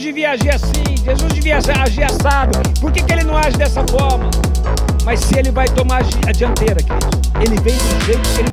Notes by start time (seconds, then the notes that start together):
0.41 kick, closed hi-hat
0.52 closed hi-hat
0.63 A1
0.74 A1, closed hi-hat
0.86 kick, closed hi-hat
0.97 closed hi-hat
1.08 A1
1.19 A1, closed hi-hat
1.30 kick, closed hi-hat
1.42 closed hi-hat
1.53 F1
1.64 F1, closed hi-hat
1.75 kick, closed hi-hat
1.86 closed hi-hat
1.97 F1
2.09 F1, closed hi-hat
2.20 kick, closed hi-hat
2.31 closed hi-hat
2.42 C2
2.53 C2, closed hi-hat
2.65 kick, closed hi-hat
2.76 closed hi-hat
2.87 C2
2.98 C2, closed hi-hat
3.09 kick, closed hi-hat
3.21 closed hi-hat
3.32 F1
3.43 F1, closed hi-hat
3.54 kick, closed hi-hat
3.65 closed hi-hat
3.77 F1
3.88 F1, closed hi-hat
3.99 kick, closed hi-hat
4.10 closed hi-hat
4.21 A1
4.33 A1, closed hi-hat
4.44 kick, closed hi-hat
4.55 closed hi-hat
4.66 A1
4.77 A1, closed hi-hat
4.88 kick, closed hi-hat
5.00 closed hi-hat
5.11 A1
5.22 A1, closed hi-hat
5.33 kick, closed hi-hat
5.45 closed hi-hat
5.56 A1
5.67 A1, closed hi-hat
5.78 kick, closed hi-hat
5.89 closed hi-hat
6.00 G1, kick
6.12 G1, closed hi-hat
6.23 kick, closed hi-hat
6.34 closed hi-hat
6.45 G1
6.56 G1, closed hi-hat
6.68 kick, closed hi-hat
6.79 closed hi-hat
6.90 G1
7.01 G1, closed hi-hat
7.12 kick, closed hi-hat
7.24 closed hi-hat
7.35 G1
7.46 F1, closed hi-hat
7.57 A3 E4 B4 C5, kick, closed hi-hat
7.68 open hi-hat
7.80 A1, open hi-hat
7.91 A1, closed hi-hat
8.02 kick, clap, closed hi-hat
8.13 closed hi-hat
8.24 A1, open hi-hat
8.36 A1, closed hi-hat
8.47 F3 C4 G4 A4, kick, closed hi-hat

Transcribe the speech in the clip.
devia agir assim. Jesus devia agir assado. Por que, que ele não age dessa forma? Mas se ele vai tomar a dianteira, queridos, ele vem do jeito que ele